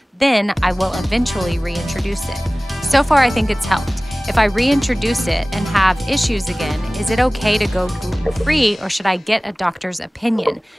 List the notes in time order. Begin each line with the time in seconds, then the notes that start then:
0.57 E2 E3 G3 B3 D4 E4 G4 D5 G5, kick, closed hi-hat, tambourine
0.70 muted fingered electric bass stroke, tambourine
0.80 E1, open hi-hat
0.93 E1 E3 G3 B3 D4 G4, closed hi-hat, tambourine
1.04 E2, kick, snare, closed hi-hat
1.18 tambourine
1.28 E1 G3 G4, open hi-hat
1.40 E1 E3 G3 B3 D4 G4, closed hi-hat, tambourine
1.51 E2, kick, closed hi-hat, tambourine
1.65 muted fingered electric bass stroke, tambourine
1.74 E1 E3 G3 B3 D4 G4, open hi-hat
1.88 E1, closed hi-hat, tambourine
1.99 E2, kick, snare, closed hi-hat, tambourine
2.12 tambourine
2.22 E1, open hi-hat
2.35 E1, closed hi-hat, tambourine
2.46 E2 E3 G3 B3 D4 G4, kick, closed hi-hat, tambourine
2.59 muted fingered electric bass stroke, tambourine
2.69 E1 G3 G4, open hi-hat
2.82 E1 E3 G3 B3 D4 G4, closed hi-hat, tambourine
2.93 E2, kick, snare, closed hi-hat, tambourine
3.06 tambourine
3.17 E1 A3 A4, open hi-hat
3.29 E1 E3 G3 B3 D4 G4, closed hi-hat, tambourine
3.40 E2, kick, closed hi-hat, tambourine
3.53 muted fingered electric bass stroke, tambourine
3.64 E1 E3 G3 B3 D4 G4, open hi-hat
3.77 E1, closed hi-hat, tambourine
3.88 E2, kick, snare, closed hi-hat, tambourine
4.01 tambourine
4.11 E1, open hi-hat
4.24 E1, closed hi-hat, tambourine
4.34 A2 E3 A3 B3 C4 G4 B4, kick, closed hi-hat, tambourine
4.48 muted fingered electric bass stroke, tambourine
4.58 A1, open hi-hat
4.71 A1 E3 A3 B3 C4 G4, closed hi-hat, tambourine
4.82 A2, kick, snare, closed hi-hat, tambourine
4.95 tambourine
5.05 A1 G3 G4, open hi-hat
5.18 A1 E3 A3 B3 C4 G4, closed hi-hat, tambourine
5.29 A2, kick, closed hi-hat, tambourine
5.42 muted fingered electric bass stroke, tambourine
5.53 A1 E3 A3 B3 C4 G4, open hi-hat
5.66 A1 E3 E4, closed hi-hat, tambourine
5.76 A2 E3 E4, kick, snare, closed hi-hat, tambourine
5.90 tambourine
6.00 A1, open hi-hat
6.13 A1, closed hi-hat, tambourine
6.23 A2 E3 A3 B3 C4 G4, kick, closed hi-hat, tambourine
6.37 muted fingered electric bass stroke, tambourine
6.47 A1, open hi-hat
6.60 A1 D3 E3 A3 B3 C4 D4 G4, closed hi-hat, tambourine
6.70 A2, kick, snare, closed hi-hat, tambourine
6.84 tambourine
6.94 A1, open hi-hat
7.07 A1 E3 A3 B3 C4 G4, closed hi-hat, tambourine
7.18 A2, kick, closed hi-hat, tambourine
7.31 muted fingered electric bass stroke, tambourine
7.41 A1 E3 A3 B3 C4 G4, open hi-hat
7.54 A1, closed hi-hat, tambourine
7.65 A2, kick, snare, closed hi-hat, tambourine
7.78 tambourine
7.89 A1, open hi-hat
8.02 A1, closed hi-hat, tambourine
8.11 E2 E3 G3 B3 D4 E4 G4 D5 G5, kick, snare
8.35 E2 E3 G3 B3 D4 G4, kick, crash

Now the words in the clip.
Then I will eventually reintroduce it. So far, I think it's helped. If I reintroduce it and have issues again, is it okay to go gluten free or should I get a doctor's opinion?